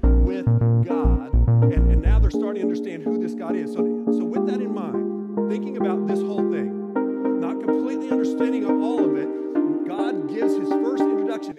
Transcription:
<<
  \new Staff \with { instrumentName = "Synth pluck" } { \time 4/4 \key bes \mixolydian \tempo 4 = 104 <c' d' bes'>8. r8. <c' d' bes'>8 r8. <c' d' bes'>8 r8. | <bes d' aes'>16 r16 <bes d' aes'>16 r8 <bes d' aes'>16 r8 <bes d' aes'>16 r16 <bes d' aes'>16 r16 <bes d' aes'>8 <aes f' g'>8~ | <aes f' g'>16 r16 <aes f' g'>16 r8 <aes f' bes'>16 r8 <aes f' g'>16 r16 <aes f' g'>16 r16 <aes f' g'>8 r8 | <c' ees' bes'>16 r16 <c' ees' bes'>16 r8 <c' ees' bes'>16 r8 <c' ees' bes'>16 r16 <c' ees' bes'>16 r16 <c' ees' bes'>8 <d' ees' g'>8~ |
<d' ees' g'>16 r16 <d' ees' f'>16 r8 <d' ees' g'>16 r8 <d' ees' g'>16 r16 <d' ees' g'>16 r16 <d' ees' g'>8 r8 | }
  \new Staff \with { instrumentName = "Analog synth bass" } { \clef bass \time 4/4 \key bes \mixolydian bes,,8 r16 bes,16 bes,8 r16 bes,,16 r16 bes,,16 bes,8 bes,,8 a,,8 | r1 | r1 | r1 |
r1 | }
>>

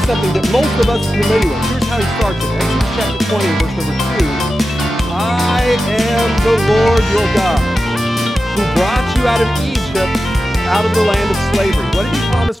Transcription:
<<
  \new Staff \with { instrumentName = "Clean electric guitar" } { \time 7/8 \key bes \lydian \tempo 4 = 151 d''16 bes'16 d''16 e''8 d''16 c''16 bes'16 a'16 bes'8 g'16 d''16 a'16 | a'8 c''16 d''16 c''16 e''16 f''8 c''16 e''16 c''16 a'8 c''16 | d''16 bes'16 d''16 e''8 d''16 c''16 bes'16 a'16 bes'8 g'16 c''16 g'16 | a'8 c''16 d''16 c''16 e''16 f''8 c''16 e''16 c''16 a'8 c''16 |
d''16 bes'16 d''16 e''8 d''16 c''16 bes'16 a'16 bes'8 g'16 d''16 a'16 | e''8 f''16 g'16 f'16 c''8 bes'16 g'16 a'16 bes'16 c''8 bes'16 | c''16 bes'16 d''8 f'16 g'16 c''16 a'16 bes'8 a'16 bes'16 d''16 bes'16 | e''8 f''16 g'16 f'16 c''8 bes'16 g'16 a'16 bes'16 c''8 bes'16 |
c''16 bes'16 c''8 f'16 g'16 c''16 a'16 bes'8 a'16 bes'16 c''16 a'16 | }
  \new Staff \with { instrumentName = "Trumpet" } { \time 7/8 \key bes \lydian r2. r8 | r2. r8 | r2. r8 | r2. r8 |
r4. e'8 f'8 g'4 | bes'8 c''4 c''8 bes'8 d''4 | c''8 a'8 g'4 f'4 r8 | a'8 a'8. bes'8. a'4 c''8 |
a'8 g'8 a'8 e'8 f'8 g'4 | }
  \new Staff \with { instrumentName = "Overdriven electric guitar" } { \clef bass \time 7/8 \key bes \lydian <d g bes d'>8 r4 <d g bes d'>8 r4 <d g bes d'>8 | <c f a c'>8 r4 <c f a c'>8 r4 <c f a c'>8 | <c g bes e'>8 r4 <c g bes e'>8 r4 <c g bes e'>8 | <d f a d'>8 r4 <d f a d'>8 r4 <d f a d'>8 |
<d g bes d'>8 r4 <d g bes d'>8 r4 <d g bes d'>8 | r2. r8 | r2. r8 | r2. r8 |
r2. r8 | }
  \new Staff \with { instrumentName = "Clean electric guitar" } { \clef bass \time 7/8 \key bes \lydian << { r4 bes8 g'4 bes8 f'8 | r4 a8 e'4 a8 c'8 | r4 bes8 e'4 bes8 c'8 | r4 a8 f'2 |
<d bes f' bes'>4 bes8 e'16 g'4.~ g'16 | <d g c' f'>8 f'8 c'8 g8 c'4 g8 | c'8 f'8 c'8 g2 | <f g c' e'>8 e'8 c'8 g8 c'4 g8 |
e'8 e'8 e'8 g2 | } \\ { <g, d>8 d4. d4. | f,8 f4. c4. | c8 e4. c4. | d,8 d4. d,8 e,8 f,8 |
g,8 d4. f,8 g,8 a,8 | bes,4. d4. f,8 | bes,4. d8 bes,8 a,8 g,8 | f,4. f4. c8 |
f,4. f8 d,8 e,8 f,8 | } >> }
  \new Staff \with { instrumentName = "Fingered electric bass" } { \clef bass \time 7/8 \key bes \lydian g,,4 d,4 g,,4. | f,,2 a,,4. | c,4 g,4 c,4. | d,2 f,4. |
g,,4 d,4 g,,4. | bes,,8 bes,,4 f,8 bes,4. | bes,,4. f,8 d,4. | f,,8 f,,4 c,8 f,4. |
f,,4. c,8 a,,4. | }
  \new DrumStaff \with { instrumentName = "Drums" } \drummode { \time 7/8 <hh bd>8 hh8 <hh sn>8 hh8 <hh bd>8 hh8 hh8 | <hh bd>8 <hh sn>8 <hh sn>8 hh8 <hh bd>8 hh8 hh8 | <hh bd>8 hh8 <hh sn>8 <hh sn>8 <hh bd>8 hh8 hh8 | <hh bd>8 hh8 <hh sn>8 hh8 <hh bd sn>8 hh8 hh8 |
<hh bd>8 hh8 <hh sn>8 hh8 <hh bd sn>8 hh16 tommh8 tomfh16 | <cymc bd>8 hh8 <hh sn>8 <hh bd>8 <hh bd sn>8 hh8 <hh sn>8 | <hh bd>8 hh8 <hh sn>8 <hh bd>8 <hh bd>8 hh8 hh8 | <hh bd>8 hh8 <hh sn>8 <hh bd>8 <hh bd>8 hh8 hh8 |
<hh bd>8 hh8 <hh sn>8 <hh bd>8 <bd sn>8 sn8 tomfh8 | }
>>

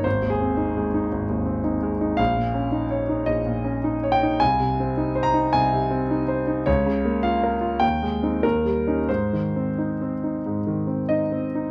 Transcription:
\new Staff \with { instrumentName = "Grand piano" } { \time 4/4 \key aes \major \tempo 4 = 106 << { c''8 aes'2. r8 | f''2 ees''4. g''8 | aes''4. bes''8 aes''2 | des''4 f''4 g''4 bes'4 |
c''2. ees''4 | } \\ { \tuplet 3/2 { aes,,8 ees,8 c'8 ees'8 aes8 ees'8 aes,,8 ees,8 c'8 ees'8 aes8 ees'8 } | \tuplet 3/2 { bes,,8 bes,8 des'8 ees'8 des''8 ees'8 bes,,8 bes,8 des'8 ees'8 des''8 ees'8 } | \tuplet 3/2 { c,8 c8 c'8 ees'8 c''8 ees'8 c,8 c8 c'8 ees'8 c''8 ees'8 } | \tuplet 3/2 { des,8 des8 bes8 f'8 bes'8 f'8 ees,8 aes8 <c' ees'>8 ees,8 g8 <des' ees'>8 } |
\tuplet 3/2 { aes,8 ees8 c'8 ees'8 c'8 ees'8 aes,8 ees8 c'8 ees'8 c'8 ees'8 } | } >> }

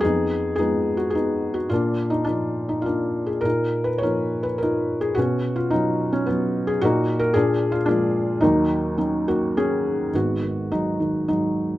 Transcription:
<<
  \new Staff \with { instrumentName = "Felt piano" } { \time 3/4 \key ees \minor \tempo 4 = 107 << { aes'4 aes'8. ges'16 aes'8. ges'16 | f'8. ees'16 d'8. ees'16 f'8. aes'16 | bes'8. ces''16 des''8. ces''16 bes'8. aes'16 | fis'8. f'16 ees'8. cis'16 b8. aes'16 |
ges'8. bes'16 aes'8. f'16 d'4 | ees'4. ges'8 aes'4 | \key gis \minor fis'4 dis'4 dis'4 | } \\ { <ces' ees'>4 <ces' ees'>4 <ces' ees'>4 | <bes d'>4. r8 <bes d'>4 | <ees' f'>4 <f' bes'>4 <ees' f'>4 | <b cis'>4. r8 fis4 |
<bes ees'>4 <d' f'>4 f4 | <ges bes>4. bes8 des'4 | b4 fis4 fis4 | } >> }
  \new Staff \with { instrumentName = "Felt piano" } { \clef bass \time 3/4 \key ees \minor f,4 <f aes>2 | bes,4 <f bes d'>2 | bes,4 <f bes ees'>2 | b,4 <fis b cis'>2 |
bes,4 bes,4 <aes bes d'>4 | ees,4 <ges des' ees'>2 | \key gis \minor <gis,, gis,>8 dis8 gis,8 dis8 gis,4 | }
>>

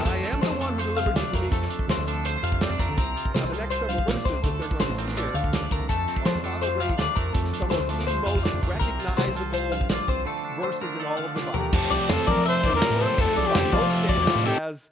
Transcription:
<<
  \new Staff \with { instrumentName = "Clean electric guitar" } { \time 4/4 \key f \major \tempo 4 = 164 a'4 c''8 a'8 c''8 f''8 d''8 bes'8 | a'4 c''8 a'8 c''8 f''8 d''8 bes'8 | bes'4 c''8 a'8 c''8 f''8 d''8 c''8 | a'4 c''8 bes'8 d''8 f''8 d''8 bes'8 |
a'4 c''8 a'8 c''8 f''8 d''8 bes'8 | a'4 c''8 a'8 c''8 f''8 d''8 bes'8 | bes'4 c''8 a'8 c''8 f''8 d''8 c''8 | a'4 c''8 bes'8 d''8 f''8 d''8 bes'8 |
a'8 d''8 c''8 d''8 e''8 d''4 a'8 | a'8 d''8 c''8 d''8 e''8 d''4 a'8 | }
  \new Staff \with { instrumentName = "Trumpet" } { \time 4/4 \key f \major r1 | r1 | r1 | r1 |
r1 | r1 | r1 | r2. f'8 g'8~ |
g'4 a'8 bes'8 c''8. bes'8. c''8 | a'8. g'8. f'4 r8 f'8 g'8 | }
  \new Staff \with { instrumentName = "Clean electric guitar" } { \time 4/4 \key f \major << { a8 c'16 d'16 a8 d'8 c''4 d'8 a8 | a8 d'8 a8 d'8 c''4 c'16 d'16 a8 | c'8 f'8 c'8 f'8 c''2 | a8 d'8 a8 c'16 d'16 a'4 d'8 a8 |
a8 c'16 d'16 a8 d'8 c''4 d'8 a8 | a8 d'8 a8 d'8 c''4 d'8 a8 | c'8 f'8 c'8 f'8 c''4 f'8 c'8 | a8 d'8 a8 d'8 a'4 d'8 a8~ |
a1 | r1 | } \\ { <f, f>4. f4 c4. | f,4. f4 c4. | c4. f4 g,8 bes,8 c8 | d4. f4 d4. |
f,4. f4 c4. | f,4. f4 c4. | c4. f4 g,4. | d4. f4 d4. |
r1 | r1 | } >> }
  \new Staff \with { instrumentName = "Overdriven electric guitar" } { \clef bass \time 4/4 \key f \major r1 | r1 | r1 | r1 |
r1 | r1 | r1 | r1 |
<f, c f a c'>4 <f, c f a c'>4. <f a c'>8 <c f a c'>8 <f a c'>8 | <f, c f a c'>4 <f, c f a c'>4. <f a c'>8 <c f a c'>8 <f a c'>8 | }
  \new Staff \with { instrumentName = "Fingered electric bass" } { \clef bass \time 4/4 \key f \major f,8 r8 f16 f,4.~ f,16 d,16 r16 f,8 | f,8 r8 d,16 d,4~ d,16 f,8. f,16 f,16 d,16 | c,8 r8 c16 c,4.~ c,16 bes,,16 r16 des,8 | d,8 r8 a,,16 a,,4~ a,,16 d,8. d,16 d,16 c,16 |
f,8 r8 f16 f,4.~ f,16 d,16 r16 f,8 | f,8 r8 d,16 d,4~ d,16 f,8. f,16 f,16 d,16 | c,8 r8 c16 c,4.~ c,16 bes,,16 r16 c,8 | r1 |
f,16 r16 c,16 r16 f,16 r16 f16 f4 e,16 r16 a,8 r16 | f,16 r16 c,16 r16 f,16 r16 f16 f4 e,16 r16 a,8 r16 | }
  \new DrumStaff \with { instrumentName = "Drums" } \drummode { \time 4/4 <hh bd>8 <hh sn>16 bd16 <hh sn>8 hh8 hh8 hh16 bd16 <hh sn>8 <hh bd sn>8 | <hh bd>16 sn16 hh16 bd16 <hh sn>8 hh8 hh8 hh16 bd16 <hh sn>8 <hh bd>8 | <hh bd>8 hh16 bd16 <hh sn>8 hh8 hh8 hh16 bd16 <hh sn>8 <hh bd sn>8 | <hh bd>8 hh16 bd16 <hh sn>8 hh16 sn16 hh8 hh16 bd16 <hh sn>8 <hh bd>8 |
<hh bd>8 hh16 bd16 <hh sn>8 hh8 hh8 hh16 bd16 <hh sn>8 <hh bd>8 | <hh bd>16 sn16 hh16 bd16 <hh sn>8 hh16 sn16 hh8 hh16 <bd sn>16 <hh sn>8 <hh bd>8 | <hh bd>8 hh16 bd16 <hh sn>8 hh8 hh8 hh16 bd16 <hh sn>8 <hh bd>8 | r4 r4 r4 sn8 tomfh8 |
<cymc bd>8 cymc8 <cymc sn>8 <cymc bd>8 cymc8 <cymc bd>8 <cymc sn>8 cymc8 | <cymc bd>8 cymc8 <cymc sn>8 <cymc bd>8 cymc8 <cymc bd>8 <cymc sn>8 cymc8 | }
>>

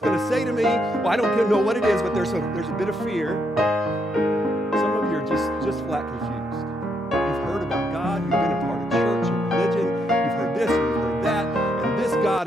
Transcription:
<<
  \new Staff \with { instrumentName = "Grand piano" } { \time 3/4 \key aes \major \tempo 4 = 102 << { c''4 f''4 ees''4 | ees''2~ ees''8 r8 | ees''4 bes'4 c''4 | c''2~ c''8 r8 |
des''4 g''4 f''4 | des''4 g''4 f''4 | bes'4 ees''8 c''8 bes'8 c''8 | } \\ { <ees' aes'>4 <aes' c''>4 <aes' c''>4 | <g' bes'>2~ <g' bes'>8 r8 | <aes' c''>4 ees'4 <ees' aes'>4 | <ees' aes'>2~ <ees' aes'>8 r8 |
<f' aes'>4 des''4 <aes' des''>4 | <f' bes'>4 <bes' des''>4 <bes' des''>4 | <ees' g'>4. r4. | } >> }
  \new Staff \with { instrumentName = "Grand piano" } { \clef bass \time 3/4 \key aes \major aes,8 ees8 aes8 c'8 aes8 c'8 | ees,8 bes,8 ees8 g8 bes8 ees8 | aes,8 ees8 aes8 c'8 aes8 c'8 | ees,8 c8 ees,8 bes,8 ees8 g8 |
des,8 aes,8 des8 f8 aes8 des8 | bes,8 f8 bes8 des'8 bes8 des'8 | ees,8 bes,8 ees8 g8 bes8 ees8 | }
>>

